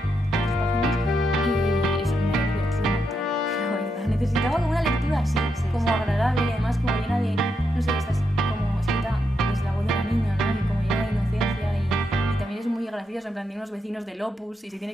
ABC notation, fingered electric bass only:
X:1
M:4/4
L:1/8
Q:"Swing" 1/4=119
K:Gm
V:1 name="Fingered electric bass" clef=bass
G,,, A,,, G,,, B,,, D,,2 F,,,2 | G,,, B,,, G,,, A,,, z4 | G,,,2 A,,, B,,, D,,2 F,,,2 | G,,,2 B,,,2 G,,2 E,,2 |
G,,,2 A,,,2 C,, B,,, F,,,2 | G,,,2 A,,,2 B,,,2 F,,,2 | G,,, z6 z |]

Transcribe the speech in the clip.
de tres páginas, y, y me he divertido un montón, la verdad. Necesitaba como una lectura así, Sí, como sí. agradable y además como llena de, no sé, está es- como escrita desde la voz de una niña, ¿no? Y Mm. como llena de inocencia y, y también es muy gracioso, en plan, tiene unos vecinos del Opus y se tiene